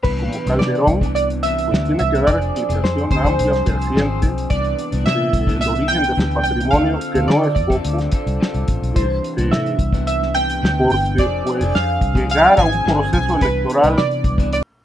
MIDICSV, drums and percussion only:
0, 0, Header, 1, 2, 480
1, 0, Start_track
1, 0, Key_signature, 0, "major"
1, 0, Tempo, 557103
1, 39, Time_signature, 4, 2, 24, 8
1, 12603, End_track
2, 0, Start_track
2, 0, Title_t, "Drums"
2, 37, Note_on_c, 9, 36, 96
2, 37, Note_on_c, 9, 49, 84
2, 123, Note_off_c, 9, 49, 0
2, 124, Note_off_c, 9, 36, 0
2, 158, Note_on_c, 9, 42, 31
2, 244, Note_off_c, 9, 42, 0
2, 281, Note_on_c, 9, 42, 67
2, 367, Note_off_c, 9, 42, 0
2, 403, Note_on_c, 9, 42, 52
2, 489, Note_off_c, 9, 42, 0
2, 530, Note_on_c, 9, 38, 105
2, 616, Note_off_c, 9, 38, 0
2, 647, Note_on_c, 9, 42, 33
2, 733, Note_off_c, 9, 42, 0
2, 753, Note_on_c, 9, 36, 91
2, 755, Note_on_c, 9, 42, 69
2, 839, Note_off_c, 9, 36, 0
2, 842, Note_off_c, 9, 42, 0
2, 873, Note_on_c, 9, 36, 86
2, 887, Note_on_c, 9, 42, 44
2, 959, Note_off_c, 9, 36, 0
2, 973, Note_off_c, 9, 42, 0
2, 998, Note_on_c, 9, 42, 89
2, 1085, Note_off_c, 9, 42, 0
2, 1122, Note_on_c, 9, 42, 34
2, 1208, Note_off_c, 9, 42, 0
2, 1233, Note_on_c, 9, 42, 83
2, 1319, Note_off_c, 9, 42, 0
2, 1366, Note_on_c, 9, 42, 54
2, 1452, Note_off_c, 9, 42, 0
2, 1498, Note_on_c, 9, 38, 103
2, 1584, Note_off_c, 9, 38, 0
2, 1597, Note_on_c, 9, 42, 33
2, 1684, Note_off_c, 9, 42, 0
2, 1713, Note_on_c, 9, 42, 69
2, 1800, Note_off_c, 9, 42, 0
2, 1852, Note_on_c, 9, 42, 46
2, 1938, Note_off_c, 9, 42, 0
2, 1960, Note_on_c, 9, 42, 89
2, 1962, Note_on_c, 9, 36, 95
2, 2046, Note_off_c, 9, 42, 0
2, 2048, Note_off_c, 9, 36, 0
2, 2082, Note_on_c, 9, 42, 34
2, 2168, Note_off_c, 9, 42, 0
2, 2206, Note_on_c, 9, 42, 70
2, 2292, Note_off_c, 9, 42, 0
2, 2326, Note_on_c, 9, 42, 55
2, 2413, Note_off_c, 9, 42, 0
2, 2454, Note_on_c, 9, 38, 104
2, 2540, Note_off_c, 9, 38, 0
2, 2570, Note_on_c, 9, 42, 30
2, 2657, Note_off_c, 9, 42, 0
2, 2677, Note_on_c, 9, 36, 88
2, 2677, Note_on_c, 9, 42, 69
2, 2763, Note_off_c, 9, 36, 0
2, 2764, Note_off_c, 9, 42, 0
2, 2797, Note_on_c, 9, 36, 81
2, 2810, Note_on_c, 9, 42, 46
2, 2883, Note_off_c, 9, 36, 0
2, 2896, Note_off_c, 9, 42, 0
2, 2922, Note_on_c, 9, 42, 93
2, 3008, Note_off_c, 9, 42, 0
2, 3042, Note_on_c, 9, 42, 31
2, 3056, Note_on_c, 9, 38, 31
2, 3128, Note_off_c, 9, 42, 0
2, 3142, Note_off_c, 9, 38, 0
2, 3156, Note_on_c, 9, 42, 76
2, 3165, Note_on_c, 9, 36, 94
2, 3242, Note_off_c, 9, 42, 0
2, 3251, Note_off_c, 9, 36, 0
2, 3288, Note_on_c, 9, 42, 54
2, 3374, Note_off_c, 9, 42, 0
2, 3421, Note_on_c, 9, 38, 106
2, 3507, Note_off_c, 9, 38, 0
2, 3637, Note_on_c, 9, 42, 65
2, 3644, Note_on_c, 9, 36, 94
2, 3723, Note_off_c, 9, 42, 0
2, 3731, Note_off_c, 9, 36, 0
2, 3773, Note_on_c, 9, 42, 50
2, 3859, Note_off_c, 9, 42, 0
2, 3879, Note_on_c, 9, 42, 95
2, 3882, Note_on_c, 9, 36, 101
2, 3965, Note_off_c, 9, 42, 0
2, 3968, Note_off_c, 9, 36, 0
2, 4001, Note_on_c, 9, 42, 34
2, 4087, Note_off_c, 9, 42, 0
2, 4123, Note_on_c, 9, 42, 66
2, 4209, Note_off_c, 9, 42, 0
2, 4242, Note_on_c, 9, 42, 53
2, 4328, Note_off_c, 9, 42, 0
2, 4370, Note_on_c, 9, 38, 102
2, 4456, Note_off_c, 9, 38, 0
2, 4594, Note_on_c, 9, 36, 93
2, 4595, Note_on_c, 9, 42, 69
2, 4680, Note_off_c, 9, 36, 0
2, 4681, Note_off_c, 9, 42, 0
2, 4714, Note_on_c, 9, 36, 86
2, 4729, Note_on_c, 9, 42, 46
2, 4800, Note_off_c, 9, 36, 0
2, 4815, Note_off_c, 9, 42, 0
2, 4840, Note_on_c, 9, 42, 97
2, 4926, Note_off_c, 9, 42, 0
2, 4956, Note_on_c, 9, 42, 33
2, 5043, Note_off_c, 9, 42, 0
2, 5071, Note_on_c, 9, 42, 80
2, 5157, Note_off_c, 9, 42, 0
2, 5203, Note_on_c, 9, 42, 51
2, 5290, Note_off_c, 9, 42, 0
2, 5337, Note_on_c, 9, 38, 113
2, 5423, Note_off_c, 9, 38, 0
2, 5438, Note_on_c, 9, 42, 33
2, 5524, Note_off_c, 9, 42, 0
2, 5555, Note_on_c, 9, 42, 63
2, 5641, Note_off_c, 9, 42, 0
2, 5691, Note_on_c, 9, 42, 50
2, 5777, Note_off_c, 9, 42, 0
2, 5800, Note_on_c, 9, 36, 91
2, 5800, Note_on_c, 9, 42, 83
2, 5886, Note_off_c, 9, 36, 0
2, 5886, Note_off_c, 9, 42, 0
2, 6041, Note_on_c, 9, 42, 69
2, 6127, Note_off_c, 9, 42, 0
2, 6163, Note_on_c, 9, 42, 47
2, 6249, Note_off_c, 9, 42, 0
2, 6291, Note_on_c, 9, 38, 114
2, 6377, Note_off_c, 9, 38, 0
2, 6406, Note_on_c, 9, 42, 33
2, 6492, Note_off_c, 9, 42, 0
2, 6514, Note_on_c, 9, 36, 92
2, 6516, Note_on_c, 9, 42, 72
2, 6600, Note_off_c, 9, 36, 0
2, 6602, Note_off_c, 9, 42, 0
2, 6634, Note_on_c, 9, 36, 81
2, 6648, Note_on_c, 9, 42, 46
2, 6720, Note_off_c, 9, 36, 0
2, 6734, Note_off_c, 9, 42, 0
2, 6760, Note_on_c, 9, 42, 91
2, 6846, Note_off_c, 9, 42, 0
2, 6880, Note_on_c, 9, 42, 33
2, 6893, Note_on_c, 9, 38, 35
2, 6966, Note_off_c, 9, 42, 0
2, 6979, Note_off_c, 9, 38, 0
2, 6993, Note_on_c, 9, 42, 82
2, 7002, Note_on_c, 9, 36, 96
2, 7079, Note_off_c, 9, 42, 0
2, 7088, Note_off_c, 9, 36, 0
2, 7126, Note_on_c, 9, 42, 50
2, 7212, Note_off_c, 9, 42, 0
2, 7259, Note_on_c, 9, 38, 110
2, 7345, Note_off_c, 9, 38, 0
2, 7361, Note_on_c, 9, 42, 33
2, 7447, Note_off_c, 9, 42, 0
2, 7476, Note_on_c, 9, 42, 68
2, 7482, Note_on_c, 9, 36, 91
2, 7562, Note_off_c, 9, 42, 0
2, 7569, Note_off_c, 9, 36, 0
2, 7612, Note_on_c, 9, 42, 49
2, 7698, Note_off_c, 9, 42, 0
2, 7720, Note_on_c, 9, 42, 90
2, 7722, Note_on_c, 9, 36, 98
2, 7807, Note_off_c, 9, 42, 0
2, 7808, Note_off_c, 9, 36, 0
2, 7964, Note_on_c, 9, 42, 72
2, 8050, Note_off_c, 9, 42, 0
2, 8082, Note_on_c, 9, 42, 55
2, 8168, Note_off_c, 9, 42, 0
2, 8208, Note_on_c, 9, 38, 113
2, 8294, Note_off_c, 9, 38, 0
2, 8325, Note_on_c, 9, 42, 35
2, 8411, Note_off_c, 9, 42, 0
2, 8433, Note_on_c, 9, 36, 90
2, 8434, Note_on_c, 9, 42, 69
2, 8519, Note_off_c, 9, 36, 0
2, 8520, Note_off_c, 9, 42, 0
2, 8552, Note_on_c, 9, 36, 88
2, 8565, Note_on_c, 9, 42, 50
2, 8638, Note_off_c, 9, 36, 0
2, 8652, Note_off_c, 9, 42, 0
2, 8678, Note_on_c, 9, 42, 94
2, 8764, Note_off_c, 9, 42, 0
2, 8811, Note_on_c, 9, 38, 35
2, 8897, Note_off_c, 9, 38, 0
2, 8912, Note_on_c, 9, 42, 79
2, 8998, Note_off_c, 9, 42, 0
2, 9045, Note_on_c, 9, 42, 52
2, 9131, Note_off_c, 9, 42, 0
2, 9176, Note_on_c, 9, 38, 114
2, 9262, Note_off_c, 9, 38, 0
2, 9393, Note_on_c, 9, 46, 49
2, 9479, Note_off_c, 9, 46, 0
2, 9529, Note_on_c, 9, 42, 48
2, 9615, Note_off_c, 9, 42, 0
2, 9635, Note_on_c, 9, 42, 86
2, 9638, Note_on_c, 9, 36, 100
2, 9722, Note_off_c, 9, 42, 0
2, 9724, Note_off_c, 9, 36, 0
2, 9880, Note_on_c, 9, 42, 72
2, 9966, Note_off_c, 9, 42, 0
2, 10002, Note_on_c, 9, 42, 52
2, 10088, Note_off_c, 9, 42, 0
2, 10128, Note_on_c, 9, 38, 100
2, 10215, Note_off_c, 9, 38, 0
2, 10350, Note_on_c, 9, 36, 92
2, 10352, Note_on_c, 9, 42, 68
2, 10437, Note_off_c, 9, 36, 0
2, 10439, Note_off_c, 9, 42, 0
2, 10470, Note_on_c, 9, 36, 92
2, 10483, Note_on_c, 9, 42, 45
2, 10557, Note_off_c, 9, 36, 0
2, 10569, Note_off_c, 9, 42, 0
2, 10594, Note_on_c, 9, 42, 88
2, 10681, Note_off_c, 9, 42, 0
2, 10717, Note_on_c, 9, 42, 31
2, 10803, Note_off_c, 9, 42, 0
2, 10830, Note_on_c, 9, 42, 78
2, 10839, Note_on_c, 9, 36, 98
2, 10916, Note_off_c, 9, 42, 0
2, 10925, Note_off_c, 9, 36, 0
2, 10961, Note_on_c, 9, 42, 54
2, 11047, Note_off_c, 9, 42, 0
2, 11096, Note_on_c, 9, 38, 100
2, 11182, Note_off_c, 9, 38, 0
2, 11311, Note_on_c, 9, 42, 68
2, 11319, Note_on_c, 9, 36, 94
2, 11398, Note_off_c, 9, 42, 0
2, 11405, Note_off_c, 9, 36, 0
2, 11446, Note_on_c, 9, 42, 47
2, 11532, Note_off_c, 9, 42, 0
2, 11556, Note_on_c, 9, 42, 93
2, 11558, Note_on_c, 9, 36, 94
2, 11642, Note_off_c, 9, 42, 0
2, 11644, Note_off_c, 9, 36, 0
2, 11801, Note_on_c, 9, 42, 68
2, 11887, Note_off_c, 9, 42, 0
2, 11921, Note_on_c, 9, 42, 51
2, 12007, Note_off_c, 9, 42, 0
2, 12046, Note_on_c, 9, 38, 106
2, 12132, Note_off_c, 9, 38, 0
2, 12160, Note_on_c, 9, 42, 35
2, 12247, Note_off_c, 9, 42, 0
2, 12271, Note_on_c, 9, 36, 91
2, 12271, Note_on_c, 9, 42, 70
2, 12357, Note_off_c, 9, 36, 0
2, 12357, Note_off_c, 9, 42, 0
2, 12390, Note_on_c, 9, 36, 91
2, 12404, Note_on_c, 9, 42, 51
2, 12477, Note_off_c, 9, 36, 0
2, 12490, Note_off_c, 9, 42, 0
2, 12516, Note_on_c, 9, 42, 94
2, 12602, Note_off_c, 9, 42, 0
2, 12603, End_track
0, 0, End_of_file